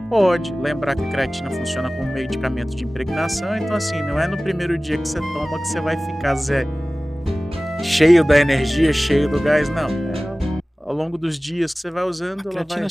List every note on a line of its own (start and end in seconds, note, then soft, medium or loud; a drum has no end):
0.00 0.93 A1 medium
0.00 0.95 A2 soft
0.19 0.94 F3 medium
0.19 0.94 C4 medium
0.19 0.94 E4 medium
0.97 1.22 F2 medium
0.97 2.00 F3 soft
0.97 1.46 A3 soft
0.97 1.46 D#4 medium
0.97 1.46 G4 medium
0.97 1.27 G5 medium
1.23 1.98 F2 medium
1.23 1.55 F5 medium
1.49 2.24 A3 soft
1.49 2.24 D#4 soft
1.49 2.25 G4 medium
1.49 2.07 D#5 medium
2.02 3.03 C2 medium
2.02 3.05 C3 medium
2.06 2.30 D5 medium
2.29 3.03 A3 medium
2.29 3.04 D#4 medium
2.29 3.03 G4 medium
3.06 3.31 G2 medium
3.06 4.09 G3 soft
3.06 3.41 B3 soft
3.06 3.41 E4 soft
3.06 3.41 A4 medium
3.06 3.33 G5 medium
3.32 4.07 G2 medium
3.32 3.65 F5 medium
3.59 4.34 B3 soft
3.59 4.34 E4 medium
3.59 4.35 A4 medium
3.64 4.18 E5 medium
4.12 5.12 D2 medium
4.12 5.15 D3 medium
4.16 4.40 D5 medium
4.38 4.86 B3 medium
4.38 4.87 E4 medium
4.38 4.87 A4 medium
4.91 5.65 E3 medium
4.91 5.66 A#3 medium
4.91 5.65 D#4 medium
5.16 5.41 F#2 medium
5.16 6.19 F#2 soft
5.16 5.47 C6 medium
5.41 6.17 F#2 medium
5.46 5.75 A#5 medium
5.69 6.21 E3 soft
5.69 6.21 A#3 medium
5.69 6.21 D#4 medium
5.74 6.24 G#5 medium
6.21 7.22 C#2 medium
6.21 7.23 C#3 soft
6.25 6.40 F#5 medium
6.48 7.22 E3 medium
6.48 7.22 A#3 medium
6.48 7.22 D#4 medium
7.26 7.50 F2 medium
7.26 8.28 F3 medium
7.26 7.60 A3 soft
7.26 7.60 D4 soft
7.26 7.60 G4 medium
7.26 kick medium
7.26 snare soft
7.51 8.27 F2 medium
7.51 7.84 E5 medium
7.51 cross-stick medium
7.51 snare soft
7.78 8.53 A3 soft
7.78 8.53 D4 medium
7.78 8.53 G4 medium
7.78 snare soft
7.82 8.08 F5 medium
8.04 8.36 G#5 medium
8.04 kick soft
8.04 snare soft
8.30 9.31 C2 medium
8.30 9.33 C3 medium
8.30 kick medium
8.30 cross-stick medium
8.30 snare soft
8.34 8.54 A5 medium
8.53 8.72 F5 medium
8.53 snare soft
8.57 9.05 A3 medium
8.57 9.05 D4 medium
8.57 9.06 G4 medium
8.70 8.89 D5 medium
8.83 snare soft
8.88 9.11 A4 medium
9.09 9.83 G3 medium
9.09 9.84 C4 medium
9.09 9.84 E4 medium
9.09 10.38 C5 medium
9.09 kick soft
9.09 snare soft
9.35 9.60 A1 medium
9.35 10.37 A2 soft
9.35 kick medium
9.35 cross-stick soft
9.35 snare soft
9.61 10.36 A1 medium
9.61 snare soft
9.87 10.23 G3 medium
9.87 10.23 C4 medium
9.87 10.23 E4 medium
9.87 snare soft
10.14 kick soft
10.14 cross-stick medium
10.14 snare soft
10.40 10.60 D2 medium
10.40 10.60 D3 medium
10.40 10.60 F#3 medium
10.40 10.60 C4 medium
10.40 10.60 D#4 medium
10.40 kick soft
10.40 snare soft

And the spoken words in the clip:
Pode. Lembrar que a creatina funciona como medicamento de impregnação. Então, assim, não é no primeiro dia que você toma que você vai ficar zé, cheio da energia, cheio do gás. Não. É ao, longo dos dias que você vai usando, A creatina, vai...